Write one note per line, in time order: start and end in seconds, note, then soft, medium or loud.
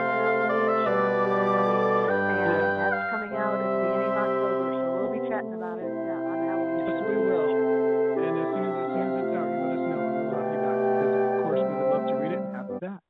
0.00 0.82 C3 medium
0.00 0.88 A3 medium
0.00 0.84 A4 medium
0.00 0.49 F5 loud
0.00 0.87 C6 medium
0.49 0.69 D5 loud
0.68 0.88 E5 loud
0.85 2.10 B2 medium
0.85 2.08 G3 medium
0.85 1.27 B4 medium
0.85 2.11 D5 loud
0.85 2.11 D6 medium
1.26 1.68 G4 medium
1.67 2.10 A4 medium
2.09 3.01 G2 medium
2.09 2.99 G3 medium
2.09 3.01 B4 medium
2.09 2.93 G5 loud
2.09 3.02 B5 medium
2.92 3.21 F5 medium
3.31 5.44 C3 medium
3.31 4.45 G3 medium
3.31 5.44 G4 medium
3.31 5.38 E5 medium
3.31 5.44 C6 medium
4.57 5.01 C4 medium
4.99 5.43 B3 medium
5.42 5.81 A3 medium
5.82 10.27 C3 medium
5.82 7.05 E4 medium
5.82 8.13 C5 medium
5.82 6.20 E5 medium
6.24 6.64 G5 soft
6.63 7.05 F5 soft
7.03 8.17 C4 medium
7.03 8.17 A4 medium
7.03 10.31 E5 medium
8.16 8.53 E4 medium
8.16 9.25 G4 medium
8.16 8.51 D5 medium
8.52 8.88 D4 medium
8.52 8.90 E5 medium
8.87 9.25 C4 medium
8.87 9.24 F5 medium
9.23 9.61 A3 medium
9.23 10.32 F4 medium
9.23 10.30 F5 medium
9.59 9.97 C4 medium
9.95 11.53 A3 medium
10.31 11.49 B2 medium
10.31 11.54 G4 medium
10.31 11.53 D5 medium
10.31 11.49 G5 medium
11.51 12.38 C3 medium
11.51 11.90 G3 medium
11.51 12.40 C5 medium
11.51 12.40 E5 medium
11.51 12.38 G5 medium
11.91 12.31 A3 medium
12.29 12.69 G3 medium
12.69 12.80 G2 medium
12.69 12.80 B3 medium
12.69 12.80 B4 medium
12.69 12.80 D5 soft
12.69 12.80 G5 soft